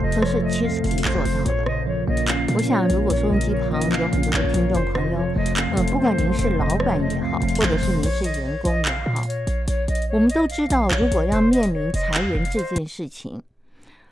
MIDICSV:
0, 0, Header, 1, 6, 480
1, 0, Start_track
1, 0, Key_signature, -5, "minor"
1, 0, Tempo, 410959
1, 1703, Time_signature, 4, 2, 24, 8
1, 14929, End_track
2, 0, Start_track
2, 0, Title_t, "Flute"
2, 0, Program_c, 0, 73
2, 22, Note_on_c, 0, 75, 94
2, 246, Note_off_c, 0, 75, 0
2, 263, Note_on_c, 0, 73, 89
2, 486, Note_off_c, 0, 73, 0
2, 503, Note_on_c, 0, 75, 84
2, 727, Note_off_c, 0, 75, 0
2, 742, Note_on_c, 0, 77, 81
2, 966, Note_off_c, 0, 77, 0
2, 982, Note_on_c, 0, 77, 77
2, 1206, Note_off_c, 0, 77, 0
2, 1224, Note_on_c, 0, 72, 87
2, 1674, Note_off_c, 0, 72, 0
2, 1703, Note_on_c, 0, 73, 112
2, 1926, Note_off_c, 0, 73, 0
2, 1943, Note_on_c, 0, 75, 88
2, 2167, Note_off_c, 0, 75, 0
2, 2183, Note_on_c, 0, 73, 80
2, 2406, Note_off_c, 0, 73, 0
2, 2423, Note_on_c, 0, 75, 96
2, 2646, Note_off_c, 0, 75, 0
2, 2662, Note_on_c, 0, 77, 96
2, 2886, Note_off_c, 0, 77, 0
2, 2901, Note_on_c, 0, 77, 76
2, 3125, Note_off_c, 0, 77, 0
2, 3143, Note_on_c, 0, 73, 81
2, 3594, Note_off_c, 0, 73, 0
2, 3625, Note_on_c, 0, 73, 94
2, 3847, Note_off_c, 0, 73, 0
2, 3863, Note_on_c, 0, 75, 85
2, 4086, Note_off_c, 0, 75, 0
2, 4102, Note_on_c, 0, 73, 80
2, 4326, Note_off_c, 0, 73, 0
2, 4342, Note_on_c, 0, 75, 89
2, 4566, Note_off_c, 0, 75, 0
2, 4582, Note_on_c, 0, 77, 89
2, 4806, Note_off_c, 0, 77, 0
2, 4825, Note_on_c, 0, 77, 78
2, 5047, Note_off_c, 0, 77, 0
2, 5062, Note_on_c, 0, 73, 92
2, 5513, Note_off_c, 0, 73, 0
2, 5543, Note_on_c, 0, 72, 101
2, 5766, Note_off_c, 0, 72, 0
2, 5782, Note_on_c, 0, 75, 89
2, 6006, Note_off_c, 0, 75, 0
2, 6022, Note_on_c, 0, 73, 88
2, 6246, Note_off_c, 0, 73, 0
2, 6264, Note_on_c, 0, 75, 90
2, 6487, Note_off_c, 0, 75, 0
2, 6503, Note_on_c, 0, 77, 85
2, 6726, Note_off_c, 0, 77, 0
2, 6741, Note_on_c, 0, 77, 77
2, 6965, Note_off_c, 0, 77, 0
2, 6982, Note_on_c, 0, 72, 84
2, 7433, Note_off_c, 0, 72, 0
2, 7462, Note_on_c, 0, 72, 92
2, 7686, Note_off_c, 0, 72, 0
2, 7702, Note_on_c, 0, 75, 90
2, 7926, Note_off_c, 0, 75, 0
2, 7942, Note_on_c, 0, 73, 88
2, 8166, Note_off_c, 0, 73, 0
2, 8183, Note_on_c, 0, 75, 87
2, 8406, Note_off_c, 0, 75, 0
2, 8420, Note_on_c, 0, 77, 83
2, 8645, Note_off_c, 0, 77, 0
2, 8662, Note_on_c, 0, 77, 76
2, 8886, Note_off_c, 0, 77, 0
2, 8903, Note_on_c, 0, 72, 86
2, 9354, Note_off_c, 0, 72, 0
2, 9381, Note_on_c, 0, 73, 107
2, 9605, Note_off_c, 0, 73, 0
2, 9623, Note_on_c, 0, 75, 85
2, 9846, Note_off_c, 0, 75, 0
2, 9861, Note_on_c, 0, 73, 77
2, 10086, Note_off_c, 0, 73, 0
2, 10101, Note_on_c, 0, 75, 89
2, 10325, Note_off_c, 0, 75, 0
2, 10341, Note_on_c, 0, 77, 92
2, 10565, Note_off_c, 0, 77, 0
2, 10580, Note_on_c, 0, 77, 75
2, 10805, Note_off_c, 0, 77, 0
2, 10823, Note_on_c, 0, 73, 74
2, 11274, Note_off_c, 0, 73, 0
2, 11304, Note_on_c, 0, 73, 93
2, 11527, Note_off_c, 0, 73, 0
2, 11542, Note_on_c, 0, 75, 85
2, 11766, Note_off_c, 0, 75, 0
2, 11782, Note_on_c, 0, 73, 81
2, 12006, Note_off_c, 0, 73, 0
2, 12021, Note_on_c, 0, 75, 85
2, 12246, Note_off_c, 0, 75, 0
2, 12261, Note_on_c, 0, 77, 84
2, 12485, Note_off_c, 0, 77, 0
2, 12504, Note_on_c, 0, 77, 76
2, 12727, Note_off_c, 0, 77, 0
2, 12741, Note_on_c, 0, 73, 92
2, 13193, Note_off_c, 0, 73, 0
2, 13221, Note_on_c, 0, 72, 100
2, 13445, Note_off_c, 0, 72, 0
2, 13461, Note_on_c, 0, 75, 87
2, 13685, Note_off_c, 0, 75, 0
2, 13702, Note_on_c, 0, 73, 87
2, 13926, Note_off_c, 0, 73, 0
2, 13944, Note_on_c, 0, 75, 90
2, 14167, Note_off_c, 0, 75, 0
2, 14181, Note_on_c, 0, 77, 84
2, 14405, Note_off_c, 0, 77, 0
2, 14421, Note_on_c, 0, 77, 78
2, 14645, Note_off_c, 0, 77, 0
2, 14662, Note_on_c, 0, 72, 78
2, 14929, Note_off_c, 0, 72, 0
2, 14929, End_track
3, 0, Start_track
3, 0, Title_t, "Ambient pad"
3, 0, Program_c, 1, 92
3, 0, Note_on_c, 1, 53, 82
3, 0, Note_on_c, 1, 65, 73
3, 0, Note_on_c, 1, 69, 72
3, 0, Note_on_c, 1, 72, 88
3, 1656, Note_off_c, 1, 65, 0
3, 1664, Note_off_c, 1, 53, 0
3, 1664, Note_off_c, 1, 69, 0
3, 1664, Note_off_c, 1, 72, 0
3, 1702, Note_on_c, 1, 61, 78
3, 1702, Note_on_c, 1, 70, 91
3, 1703, Note_on_c, 1, 65, 73
3, 5504, Note_off_c, 1, 61, 0
3, 5504, Note_off_c, 1, 70, 0
3, 5542, Note_on_c, 1, 53, 81
3, 5542, Note_on_c, 1, 69, 74
3, 5543, Note_on_c, 1, 72, 91
3, 9336, Note_off_c, 1, 65, 0
3, 9344, Note_off_c, 1, 53, 0
3, 9344, Note_off_c, 1, 69, 0
3, 9344, Note_off_c, 1, 72, 0
3, 14929, End_track
4, 0, Start_track
4, 0, Title_t, "Tine electric piano"
4, 0, Program_c, 2, 4
4, 0, Control_c, 2, 64, 127
4, 0, Note_on_c, 2, 41, 89
4, 0, Note_on_c, 2, 48, 81
4, 0, Note_on_c, 2, 53, 85
4, 0, Note_on_c, 2, 57, 89
4, 0, Note_on_c, 2, 60, 89
4, 30, Note_off_c, 2, 48, 0
4, 30, Note_on_c, 2, 48, 71
4, 262, Note_off_c, 2, 57, 0
4, 265, Note_off_c, 2, 53, 0
4, 265, Note_on_c, 2, 53, 85
4, 497, Note_on_c, 2, 57, 95
4, 746, Note_off_c, 2, 60, 0
4, 746, Note_on_c, 2, 60, 81
4, 973, Note_off_c, 2, 57, 0
4, 982, Note_off_c, 2, 41, 0
4, 987, Note_on_c, 2, 57, 88
4, 1226, Note_off_c, 2, 48, 0
4, 1464, Note_off_c, 2, 53, 0
4, 1695, Note_on_c, 2, 46, 91
4, 1704, Note_off_c, 2, 60, 0
4, 1705, Note_off_c, 2, 57, 0
4, 1716, Control_c, 2, 64, 0
4, 1894, Control_c, 2, 64, 127
4, 1946, Note_on_c, 2, 49, 75
4, 2182, Note_on_c, 2, 53, 83
4, 2424, Note_on_c, 2, 58, 105
4, 2658, Note_on_c, 2, 61, 90
4, 2889, Note_off_c, 2, 58, 0
4, 2899, Note_off_c, 2, 46, 0
4, 2903, Note_on_c, 2, 58, 92
4, 3144, Note_off_c, 2, 49, 0
4, 3383, Note_off_c, 2, 53, 0
4, 3620, Note_on_c, 2, 46, 89
4, 3859, Note_on_c, 2, 49, 77
4, 3860, Note_off_c, 2, 61, 0
4, 4100, Note_on_c, 2, 53, 82
4, 4103, Note_off_c, 2, 58, 0
4, 4341, Note_on_c, 2, 58, 93
4, 4573, Note_on_c, 2, 61, 92
4, 4813, Note_off_c, 2, 58, 0
4, 4822, Note_off_c, 2, 46, 0
4, 4827, Note_on_c, 2, 58, 83
4, 5061, Note_off_c, 2, 49, 0
4, 5301, Note_off_c, 2, 53, 0
4, 5538, Note_off_c, 2, 61, 0
4, 5545, Note_off_c, 2, 58, 0
4, 5548, Note_on_c, 2, 41, 86
4, 5558, Control_c, 2, 64, 0
4, 5773, Note_on_c, 2, 48, 84
4, 5791, Control_c, 2, 64, 127
4, 6024, Note_on_c, 2, 53, 88
4, 6258, Note_on_c, 2, 57, 94
4, 6501, Note_on_c, 2, 60, 87
4, 6727, Note_off_c, 2, 57, 0
4, 6741, Note_on_c, 2, 57, 91
4, 6745, Note_off_c, 2, 41, 0
4, 6978, Note_off_c, 2, 48, 0
4, 7223, Note_off_c, 2, 53, 0
4, 7460, Note_on_c, 2, 41, 87
4, 7702, Note_off_c, 2, 60, 0
4, 7708, Note_on_c, 2, 48, 73
4, 7942, Note_off_c, 2, 57, 0
4, 7943, Note_on_c, 2, 53, 86
4, 8176, Note_on_c, 2, 57, 94
4, 8426, Note_on_c, 2, 60, 82
4, 8653, Note_off_c, 2, 57, 0
4, 8661, Note_off_c, 2, 41, 0
4, 8667, Note_on_c, 2, 57, 90
4, 8905, Note_off_c, 2, 48, 0
4, 9143, Note_off_c, 2, 53, 0
4, 9384, Note_off_c, 2, 60, 0
4, 9385, Note_off_c, 2, 57, 0
4, 9399, Control_c, 2, 64, 0
4, 14929, End_track
5, 0, Start_track
5, 0, Title_t, "808-style bass"
5, 0, Program_c, 3, 38
5, 23, Note_on_c, 3, 29, 110
5, 742, Note_on_c, 3, 36, 99
5, 760, Note_off_c, 3, 29, 0
5, 971, Note_off_c, 3, 36, 0
5, 983, Note_on_c, 3, 29, 102
5, 1213, Note_off_c, 3, 29, 0
5, 1223, Note_on_c, 3, 33, 113
5, 1338, Note_off_c, 3, 33, 0
5, 1343, Note_on_c, 3, 29, 104
5, 1455, Note_off_c, 3, 29, 0
5, 1462, Note_on_c, 3, 29, 109
5, 1693, Note_off_c, 3, 29, 0
5, 1702, Note_on_c, 3, 34, 117
5, 2394, Note_off_c, 3, 34, 0
5, 2422, Note_on_c, 3, 34, 103
5, 2883, Note_off_c, 3, 34, 0
5, 2902, Note_on_c, 3, 46, 108
5, 3363, Note_off_c, 3, 46, 0
5, 3382, Note_on_c, 3, 34, 106
5, 3613, Note_off_c, 3, 34, 0
5, 3621, Note_on_c, 3, 34, 116
5, 3852, Note_off_c, 3, 34, 0
5, 3861, Note_on_c, 3, 34, 106
5, 4784, Note_off_c, 3, 34, 0
5, 4822, Note_on_c, 3, 34, 106
5, 5053, Note_off_c, 3, 34, 0
5, 5062, Note_on_c, 3, 34, 111
5, 5177, Note_off_c, 3, 34, 0
5, 5183, Note_on_c, 3, 34, 101
5, 5298, Note_off_c, 3, 34, 0
5, 5303, Note_on_c, 3, 34, 107
5, 5533, Note_off_c, 3, 34, 0
5, 5542, Note_on_c, 3, 29, 113
5, 6234, Note_off_c, 3, 29, 0
5, 6263, Note_on_c, 3, 29, 108
5, 6623, Note_on_c, 3, 41, 100
5, 6640, Note_off_c, 3, 29, 0
5, 6737, Note_off_c, 3, 41, 0
5, 6743, Note_on_c, 3, 29, 108
5, 6973, Note_off_c, 3, 29, 0
5, 7222, Note_on_c, 3, 33, 107
5, 7453, Note_off_c, 3, 33, 0
5, 7463, Note_on_c, 3, 29, 116
5, 7693, Note_off_c, 3, 29, 0
5, 7702, Note_on_c, 3, 29, 109
5, 8423, Note_on_c, 3, 36, 103
5, 8440, Note_off_c, 3, 29, 0
5, 8651, Note_off_c, 3, 36, 0
5, 8663, Note_on_c, 3, 29, 106
5, 8893, Note_off_c, 3, 29, 0
5, 8902, Note_on_c, 3, 33, 114
5, 9015, Note_off_c, 3, 33, 0
5, 9022, Note_on_c, 3, 29, 109
5, 9135, Note_off_c, 3, 29, 0
5, 9142, Note_on_c, 3, 29, 107
5, 9373, Note_off_c, 3, 29, 0
5, 9382, Note_on_c, 3, 34, 109
5, 10074, Note_off_c, 3, 34, 0
5, 10102, Note_on_c, 3, 34, 102
5, 10563, Note_off_c, 3, 34, 0
5, 10582, Note_on_c, 3, 46, 103
5, 11043, Note_off_c, 3, 46, 0
5, 11063, Note_on_c, 3, 34, 104
5, 11293, Note_off_c, 3, 34, 0
5, 11302, Note_on_c, 3, 34, 116
5, 11533, Note_off_c, 3, 34, 0
5, 11542, Note_on_c, 3, 34, 107
5, 12464, Note_off_c, 3, 34, 0
5, 12502, Note_on_c, 3, 34, 103
5, 12733, Note_off_c, 3, 34, 0
5, 12743, Note_on_c, 3, 34, 109
5, 12858, Note_off_c, 3, 34, 0
5, 12863, Note_on_c, 3, 34, 99
5, 12975, Note_off_c, 3, 34, 0
5, 12982, Note_on_c, 3, 34, 108
5, 13213, Note_off_c, 3, 34, 0
5, 13223, Note_on_c, 3, 29, 118
5, 13914, Note_off_c, 3, 29, 0
5, 13942, Note_on_c, 3, 29, 105
5, 14303, Note_on_c, 3, 41, 102
5, 14320, Note_off_c, 3, 29, 0
5, 14417, Note_off_c, 3, 41, 0
5, 14423, Note_on_c, 3, 29, 107
5, 14653, Note_off_c, 3, 29, 0
5, 14929, End_track
6, 0, Start_track
6, 0, Title_t, "Drums"
6, 143, Note_on_c, 9, 42, 89
6, 260, Note_off_c, 9, 42, 0
6, 262, Note_on_c, 9, 37, 106
6, 379, Note_off_c, 9, 37, 0
6, 616, Note_on_c, 9, 42, 84
6, 733, Note_off_c, 9, 42, 0
6, 983, Note_on_c, 9, 42, 48
6, 1063, Note_off_c, 9, 42, 0
6, 1063, Note_on_c, 9, 42, 65
6, 1143, Note_off_c, 9, 42, 0
6, 1143, Note_on_c, 9, 42, 82
6, 1224, Note_on_c, 9, 39, 116
6, 1260, Note_off_c, 9, 42, 0
6, 1340, Note_off_c, 9, 39, 0
6, 1465, Note_on_c, 9, 46, 60
6, 1582, Note_off_c, 9, 46, 0
6, 1702, Note_on_c, 9, 42, 80
6, 1819, Note_off_c, 9, 42, 0
6, 1943, Note_on_c, 9, 37, 95
6, 2060, Note_off_c, 9, 37, 0
6, 2536, Note_on_c, 9, 42, 84
6, 2653, Note_off_c, 9, 42, 0
6, 2660, Note_on_c, 9, 42, 71
6, 2663, Note_on_c, 9, 39, 110
6, 2777, Note_off_c, 9, 42, 0
6, 2780, Note_off_c, 9, 39, 0
6, 2901, Note_on_c, 9, 42, 86
6, 3018, Note_off_c, 9, 42, 0
6, 3023, Note_on_c, 9, 42, 75
6, 3140, Note_off_c, 9, 42, 0
6, 3384, Note_on_c, 9, 42, 84
6, 3501, Note_off_c, 9, 42, 0
6, 3622, Note_on_c, 9, 42, 78
6, 3739, Note_off_c, 9, 42, 0
6, 3983, Note_on_c, 9, 42, 86
6, 4100, Note_off_c, 9, 42, 0
6, 4456, Note_on_c, 9, 42, 84
6, 4573, Note_off_c, 9, 42, 0
6, 4582, Note_on_c, 9, 39, 67
6, 4699, Note_off_c, 9, 39, 0
6, 4821, Note_on_c, 9, 42, 79
6, 4938, Note_off_c, 9, 42, 0
6, 4943, Note_on_c, 9, 42, 74
6, 5060, Note_off_c, 9, 42, 0
6, 5063, Note_on_c, 9, 39, 116
6, 5179, Note_off_c, 9, 39, 0
6, 5304, Note_on_c, 9, 42, 83
6, 5421, Note_off_c, 9, 42, 0
6, 5543, Note_on_c, 9, 42, 77
6, 5659, Note_off_c, 9, 42, 0
6, 5783, Note_on_c, 9, 37, 98
6, 5900, Note_off_c, 9, 37, 0
6, 6375, Note_on_c, 9, 42, 85
6, 6492, Note_off_c, 9, 42, 0
6, 6499, Note_on_c, 9, 42, 71
6, 6502, Note_on_c, 9, 39, 114
6, 6616, Note_off_c, 9, 42, 0
6, 6619, Note_off_c, 9, 39, 0
6, 6741, Note_on_c, 9, 42, 84
6, 6858, Note_off_c, 9, 42, 0
6, 6863, Note_on_c, 9, 42, 74
6, 6980, Note_off_c, 9, 42, 0
6, 7224, Note_on_c, 9, 42, 78
6, 7341, Note_off_c, 9, 42, 0
6, 7462, Note_on_c, 9, 42, 78
6, 7578, Note_off_c, 9, 42, 0
6, 7823, Note_on_c, 9, 42, 86
6, 7940, Note_off_c, 9, 42, 0
6, 7942, Note_on_c, 9, 37, 104
6, 8058, Note_off_c, 9, 37, 0
6, 8296, Note_on_c, 9, 42, 81
6, 8412, Note_off_c, 9, 42, 0
6, 8663, Note_on_c, 9, 42, 51
6, 8743, Note_off_c, 9, 42, 0
6, 8743, Note_on_c, 9, 42, 66
6, 8822, Note_off_c, 9, 42, 0
6, 8822, Note_on_c, 9, 42, 85
6, 8902, Note_on_c, 9, 39, 121
6, 8939, Note_off_c, 9, 42, 0
6, 9019, Note_off_c, 9, 39, 0
6, 9144, Note_on_c, 9, 46, 58
6, 9261, Note_off_c, 9, 46, 0
6, 9381, Note_on_c, 9, 42, 79
6, 9382, Note_on_c, 9, 49, 96
6, 9498, Note_off_c, 9, 42, 0
6, 9499, Note_off_c, 9, 49, 0
6, 9627, Note_on_c, 9, 42, 72
6, 9742, Note_off_c, 9, 42, 0
6, 9742, Note_on_c, 9, 42, 85
6, 9859, Note_off_c, 9, 42, 0
6, 10104, Note_on_c, 9, 42, 66
6, 10221, Note_off_c, 9, 42, 0
6, 10342, Note_on_c, 9, 39, 111
6, 10458, Note_off_c, 9, 39, 0
6, 10702, Note_on_c, 9, 42, 57
6, 10782, Note_off_c, 9, 42, 0
6, 10782, Note_on_c, 9, 42, 56
6, 10863, Note_off_c, 9, 42, 0
6, 10863, Note_on_c, 9, 42, 55
6, 10979, Note_off_c, 9, 42, 0
6, 11064, Note_on_c, 9, 42, 76
6, 11181, Note_off_c, 9, 42, 0
6, 11302, Note_on_c, 9, 42, 79
6, 11419, Note_off_c, 9, 42, 0
6, 11543, Note_on_c, 9, 42, 69
6, 11623, Note_off_c, 9, 42, 0
6, 11623, Note_on_c, 9, 42, 54
6, 11703, Note_off_c, 9, 42, 0
6, 11703, Note_on_c, 9, 42, 41
6, 11819, Note_off_c, 9, 42, 0
6, 12025, Note_on_c, 9, 42, 67
6, 12142, Note_off_c, 9, 42, 0
6, 12260, Note_on_c, 9, 42, 74
6, 12377, Note_off_c, 9, 42, 0
6, 12502, Note_on_c, 9, 42, 85
6, 12618, Note_off_c, 9, 42, 0
6, 12743, Note_on_c, 9, 39, 113
6, 12860, Note_off_c, 9, 39, 0
6, 12985, Note_on_c, 9, 42, 81
6, 13101, Note_off_c, 9, 42, 0
6, 13222, Note_on_c, 9, 42, 78
6, 13339, Note_off_c, 9, 42, 0
6, 13467, Note_on_c, 9, 42, 71
6, 13583, Note_off_c, 9, 42, 0
6, 13583, Note_on_c, 9, 42, 87
6, 13700, Note_off_c, 9, 42, 0
6, 13945, Note_on_c, 9, 42, 66
6, 14062, Note_off_c, 9, 42, 0
6, 14182, Note_on_c, 9, 39, 109
6, 14299, Note_off_c, 9, 39, 0
6, 14543, Note_on_c, 9, 42, 57
6, 14622, Note_off_c, 9, 42, 0
6, 14622, Note_on_c, 9, 42, 57
6, 14702, Note_off_c, 9, 42, 0
6, 14702, Note_on_c, 9, 42, 57
6, 14819, Note_off_c, 9, 42, 0
6, 14929, End_track
0, 0, End_of_file